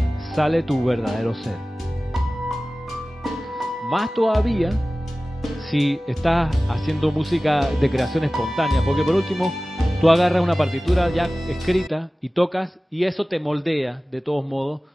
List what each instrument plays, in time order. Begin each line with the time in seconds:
Already playing: upright bass G1, twelve-string acoustic guitar G2, steel-string acoustic guitar D3, upright piano F5
0.00 twelve-string acoustic guitar D3 G3 B3 D4 G4
0.31 twelve-string acoustic guitar G3 B3, upright piano G5, closed hi-hat
0.36 twelve-string acoustic guitar D4 G4
0.68 steel-string acoustic guitar D3, twelve-string acoustic guitar G3 B3, upright piano F5, closed hi-hat
0.72 twelve-string acoustic guitar D4 G4
0.87 twelve-string acoustic guitar G3 B3 D4 G4
1.04 twelve-string acoustic guitar G2 D3 G3 B3 D4 G4, upright piano G5, snare, closed hi-hat
1.41 steel-string acoustic guitar G2, twelve-string acoustic guitar G3 B3 D4 G4, closed hi-hat
1.78 upright bass F1, twelve-string acoustic guitar G3 B3 D4 G4, closed hi-hat
1.96 twelve-string acoustic guitar G3 B3 D4 G4
2.14 upright bass E1, twelve-string acoustic guitar E3 G3 B3 E4 G4, upright piano B5, kick, closed hi-hat
2.51 twelve-string acoustic guitar G3 B3 E4 G4, upright piano C6, closed hi-hat
2.87 twelve-string acoustic guitar G3 B3 E4 G4, upright piano D6, closed hi-hat
3.06 twelve-string acoustic guitar B3 E4 G4
3.24 twelve-string acoustic guitar E3 G3 B3 E4 G4, upright piano B5, snare, closed hi-hat
3.60 twelve-string acoustic guitar G3 B3 E4 G4, upright piano B5, closed hi-hat
3.97 twelve-string acoustic guitar G3 B3 E4 G4, closed hi-hat
4.15 twelve-string acoustic guitar B3 E4 G4
4.34 upright bass E1, twelve-string acoustic guitar E3 G3 B3 E4 G4, upright piano G5, kick, closed hi-hat
4.70 twelve-string acoustic guitar G3 B3 E4 G4, kick, closed hi-hat
5.06 twelve-string acoustic guitar G3 B3 E4 G4, closed hi-hat
5.24 twelve-string acoustic guitar B3 E4 G4
5.43 twelve-string acoustic guitar E3 G3 B3 E4 G4, snare, closed hi-hat
5.78 twelve-string acoustic guitar G3 B3 E4 G4, closed hi-hat
6.14 upright bass E1, twelve-string acoustic guitar G3 B3 E4 G4, closed hi-hat
6.32 twelve-string acoustic guitar B3 E4 G4
6.51 upright bass G1, felt piano G1 G2 G3 B3 D4 B4 D5, twelve-string acoustic guitar G2 D3 G3 B3 D4 G4, tonewheel organ D3 G3 B3 G4, fiddle B4, kick, ride, tambourine
6.87 twelve-string acoustic guitar G3 B3 D4 G4, ride
7.23 twelve-string acoustic guitar G3 B3 D4 G4, fiddle B4, ride, tambourine
7.60 upright bass D2, twelve-string acoustic guitar G2 D3 G3 B3 D4 G4, felt piano G3 B3 D4 B4 D5, kick, snare, ride, tambourine
7.97 twelve-string acoustic guitar G3 B3 D4 G4, upright piano G5, ride, tambourine
8.33 twelve-string acoustic guitar G3 B3 D4 G4, fiddle D5, upright piano B5, ride
8.70 upright bass G1, felt piano G1 G2 G3 B3 D4 B4 D5, twelve-string acoustic guitar G2 D3 G3 B3 D4 G4, kick, ride, tambourine
9.06 twelve-string acoustic guitar G3 B3 D4 G4, ride
9.42 twelve-string acoustic guitar G3 B3 D4 G4, upright piano A5, ride, tambourine
9.78 upright bass G2, twelve-string acoustic guitar G2 D3 G3 B3 D4 G4, felt piano G3 B3 D4 B4 D5, upright piano G5, kick, snare, ride, tambourine
10.14 twelve-string acoustic guitar G3 B3 D4 G4, ride, tambourine
10.50 twelve-string acoustic guitar G3 B3 D4 G4, fiddle F5, ride
10.87 upright bass E1, felt piano E2 E3 G3 B3 E4 B4 E5, twelve-string acoustic guitar E3 G3 B3 E4 G4, tonewheel organ E3 B3, fiddle E5, kick, ride, tambourine
11.22 twelve-string acoustic guitar B3 E4 G4, ride
11.58 twelve-string acoustic guitar G3 B3 E4 G4, ride, tambourine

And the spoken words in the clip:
sale tu verdadero ser. Más todavía si estás haciendo música de creación espontánea, porque por último, tú agarras una partitura ya escrita y tocas y eso te moldea de todos modos